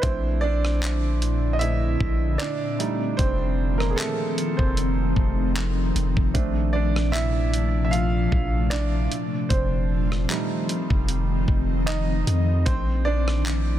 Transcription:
0.02 A#1 A#2 D3 A3 C4 D4 E4 C5, kick, closed hi-hat
0.41 D4 D5
0.65 cross-stick
0.83 clap, closed hi-hat
1.22 closed hi-hat
1.53 D#5
1.59 A3 C4 D4 E4 E5, closed hi-hat
2.00 A#1, kick
2.38 D4 D5, clap, closed hi-hat
2.79 D#3 F3 G3 A3 D#4 F4, closed hi-hat
3.17 F1 C4 C5, kick, closed hi-hat
3.78 A#3 A#4, cross-stick
3.90 G#4
3.96 A3 A4, clap, closed hi-hat
4.37 D#4, closed hi-hat
4.57 F1 C4 C5, kick
4.77 closed hi-hat
5.16 F1, kick
5.56 clap, closed hi-hat
5.95 F1, closed hi-hat
6.17 F1, kick
6.34 A#1 A#2 C3 F3 A3 C4 D4, kick, closed hi-hat
6.73 D4 D5
6.96 cross-stick
7.12 E4 E5, clap, closed hi-hat
7.54 closed hi-hat
7.85 E5
7.91 F4 F5, closed hi-hat
8.32 A#1, kick
8.70 D4 D5, clap, closed hi-hat
9.11 D#3 F3 C4 F4, closed hi-hat
9.49 F1 C4 C5, kick, closed hi-hat
10.12 cross-stick
10.29 G3 A3 D#4, clap, closed hi-hat
10.69 D#4, closed hi-hat
10.90 F1, kick
11.09 closed hi-hat
11.48 F1, kick
11.86 D#4 D#5, clap, closed hi-hat
12.27 F2, closed hi-hat
12.66 A#1 A#2 D3 C4 E4 C5, kick, closed hi-hat
13.05 D4 D5
13.28 cross-stick
13.46 clap, closed hi-hat

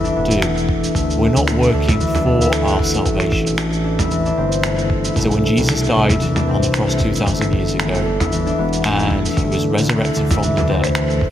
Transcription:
Already playing: G1 E3 A3 C4 E4
0.04 D4, shaker
0.16 E1 B3
0.31 shaker
0.42 A3, finger snap, shaker
0.57 A3, shaker
0.69 kick
0.84 shaker
0.95 D2 A3, kick, shaker
1.10 shaker
1.36 D2, shaker
1.47 A3, finger snap, shaker
1.63 shaker
1.74 D2 D4
1.88 E4, kick, mid tom, shaker
2.00 E3, shaker
2.15 D4, mid tom, shaker
2.27 A4
2.41 E4, shaker
2.53 A3, finger snap, shaker
2.67 F#4, shaker
2.79 kick
2.94 shaker
3.05 A1 A3, kick, shaker
3.20 finger snap, shaker
3.32 kick
3.47 shaker
3.58 A3, finger snap, shaker
3.73 shaker
3.84 D4
3.99 E4, kick, mid tom, shaker
4.11 E3, shaker
4.26 D4, shaker
4.37 G1 C4
4.52 shaker
4.63 A3, finger snap, shaker
4.78 A3, shaker
4.90 kick
5.05 E4, shaker
5.16 C2 A3, kick, shaker
5.31 shaker
5.57 C2, shaker
5.69 A3, finger snap, shaker
5.84 shaker
5.95 C2 D4
6.09 E4, kick, mid tom, shaker
6.21 E3, shaker
6.36 D4, mid tom, shaker
6.48 C4
6.63 shaker
6.74 A3, finger snap, shaker
6.89 A3, shaker
7.00 kick
7.15 E4, shaker
7.26 G1 A3, kick, shaker
7.41 finger snap, shaker
7.53 kick
7.68 shaker
7.79 A3, finger snap, shaker
7.94 shaker
8.06 D4
8.20 E4, kick, mid tom, shaker
8.32 E3, shaker
8.46 D4, shaker
8.58 E1 B3
8.73 shaker
8.84 A3, finger snap, shaker
8.99 A3, shaker
9.11 kick
9.25 E4, shaker
9.37 D2 A3, kick, shaker
9.52 shaker
9.78 D2, shaker
9.89 A3, finger snap, shaker
10.04 shaker
10.16 D2 D4
10.31 E4, kick, mid tom, shaker
10.42 E3, shaker
10.57 D4, mid tom, shaker
10.69 C4
10.84 finger snap, shaker
10.95 A3, finger snap, shaker
11.10 A3, shaker
11.21 D1, kick

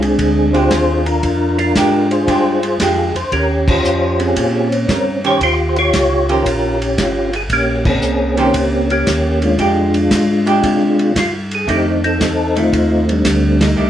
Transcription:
Already playing: C2 G#3
0.01 C4 D4 G#4, ride
0.18 D2, kick, ride
0.53 G#3 D4 F4 G4 G#4 C5, ride
0.71 D#2, kick, snare, hi-hat pedal, ride
0.98 G#4
1.06 D4 F4 A#4, ride
1.23 F2, kick, ride
1.59 D4 F4 A#4, ride
1.75 G#2 G#3 D4 G4, kick, snare, hi-hat pedal, ride
2.11 F4 G#4 C5, ride
2.27 G2 G#3 D4 G4, kick, ride
2.63 ride
2.80 F2 G#3 D4 G4 G#4, kick, snare, hi-hat pedal, ride
3.15 F2 C5, ride
3.32 D#2 C#4 G4 A#4, kick, ride
3.68 F4 G4 C5, kick, crash
3.84 F2, hi-hat pedal
4.20 C4 C#4 G#4, ride
4.36 A#2, kick, ride
4.72 ride
4.88 G2 A#4, kick, snare, hi-hat pedal, ride
5.24 D#3 C#4 G4 C5 C#5, ride
5.41 D#2 F4 G4 C5, kick, ride
5.69 C5
5.76 F4 G4 C#5, ride
5.93 C#2, kick, snare, hi-hat pedal, ride
6.29 D#3 C#4 G4 A#4 C5, ride
6.45 A#1, kick, ride
6.82 ride
6.98 G1 F4, kick, snare, hi-hat pedal, ride
7.33 G#4, ride
7.50 A#1 A#3 C#4 G4, kick, ride
7.78 G4
7.85 C#4, kick, crash
7.89 C4 G#4
8.02 C2, hi-hat pedal
8.37 D#3 A#3 C#4 G4 C5, ride
8.54 C#2, kick, ride
8.90 A#3 C#4 G4, ride
9.06 D#2, kick, snare, hi-hat pedal, ride
9.42 G#3 D4 F4, ride
9.58 F2 G#3 D4 G4, kick, ride
9.94 ride
10.11 G#2, kick, snare, hi-hat pedal, ride
10.46 G#3 D4 G4, ride
10.63 C3, kick, ride
10.99 ride
11.16 G2 F4, kick, snare, hi-hat pedal, ride
11.51 G#4, ride
11.67 F2 D#3 A3 C4 D4 D#4, kick, ride
11.72 G4
12.04 C4 D#4 A4, ride
12.20 E2, kick, snare, hi-hat pedal, ride
12.56 D#3 A3 C4 F4, ride
12.73 D#2, kick, ride
13.09 G3 A3, ride
13.13 D4
13.25 D2, kick, snare, hi-hat pedal, ride
13.61 G3 A3 D#4, snare, ride
13.76 C2 D#3 A3 D4

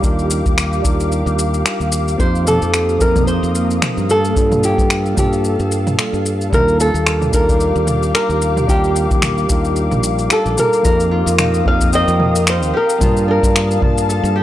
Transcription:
Already playing: D4 D#4 F4 G4 A#4 F5 D6
0.00 D#2 G3 D4 D#4, kick, shaker
0.04 F4 A#4
0.19 shaker
0.30 shaker
0.46 D#2, kick, shaker
0.58 finger snap, shaker
0.73 shaker
0.82 D#2 G3 D4 D#4 F4, kick, shaker
0.86 A#4
1.00 shaker
1.12 shaker
1.26 D#2, shaker
1.39 shaker
1.54 shaker
1.66 finger snap, shaker
1.80 D#2, shaker
1.92 shaker
2.08 shaker
2.16 F2 F3 A#3 C4 D#4 C5, kick, shaker
2.20 C5 D#6
2.35 shaker
2.47 A4, mid tom, shaker
2.62 F2, shaker
2.74 finger snap, shaker
2.89 shaker
2.98 F2 F3 A#3 C4 D#4 A#4, kick, shaker
3.03 A#4
3.16 kick, mid tom, shaker
3.27 C5, shaker
3.43 F2, shaker
3.55 shaker
3.71 shaker
3.82 finger snap, mid tom, shaker
3.97 G2, shaker
4.09 A4, shaker
4.25 shaker
4.34 G2 G3 A#3 D4 F4, kick, shaker
4.38 A4
4.52 mid tom, shaker
4.63 G4, shaker
4.78 G2, kick, shaker
4.90 finger snap, shaker
5.06 shaker
5.15 G2 G3 A#3 D4 F4 G4, kick, mid tom, shaker
5.19 A4
5.33 shaker
5.44 shaker
5.60 G2, shaker
5.72 shaker
5.87 mid tom, shaker
5.99 finger snap, shaker
6.13 G2, shaker
6.26 shaker
6.41 shaker
6.50 D#2 G3 A#3 D4 D#4 F4 G4 A#4 F5 D6, kick, mid tom, shaker
6.68 shaker
6.80 A4, shaker
6.94 D#2, shaker
7.07 finger snap, shaker
7.22 mid tom, shaker
7.31 D#2 G3 D4 D#4 F4 A#4, kick, shaker
7.36 A#4
7.49 kick, shaker
7.60 shaker
7.76 D#2, shaker
7.87 mid tom, shaker
8.03 shaker
8.15 A#4, finger snap, shaker
8.29 D#2, shaker
8.42 shaker
8.57 mid tom, shaker
8.67 D#2 G3 D4 D#4 F4 G4 A#4, kick, shaker
8.84 shaker
8.96 shaker
9.11 D#2, kick, shaker
9.22 finger snap, mid tom, shaker
9.38 shaker
9.48 D#2 G3 D4 D#4 F4, kick, shaker
9.52 A#4
9.65 shaker
9.76 shaker
9.91 A#1, mid tom, shaker
10.03 shaker
10.19 shaker
10.30 A4, finger snap, shaker
10.46 A#1, shaker
10.57 A#4, mid tom, shaker
10.73 shaker
10.83 F2 F3 A#3 C4 D#4 A#4 F5 D#6, kick, shaker
11.00 shaker
11.11 F4
11.26 F2, shaker
11.39 D#4, finger snap, mid tom, shaker
11.54 shaker
11.63 F2 F3 A#3 C4 D#4, kick
11.67 A#4 F5
11.81 kick, shaker
11.93 C4 D#5, shaker
12.08 F2, shaker
12.20 mid tom
12.35 shaker
12.47 A#4 C5, finger snap, shaker
12.62 D#2, shaker
12.74 G4 A#4 A5
12.89 shaker
12.99 G2 G3 A#3 D4 F4, kick, mid tom, shaker
13.03 A5
13.17 shaker
13.28 D4 A#4
13.43 G2, kick, shaker
13.56 finger snap, shaker
13.71 shaker
13.80 G2 G3 A#3 D4 F4 A5, kick, mid tom
13.98 shaker
14.09 A4, shaker
14.24 G2, shaker
14.36 G4

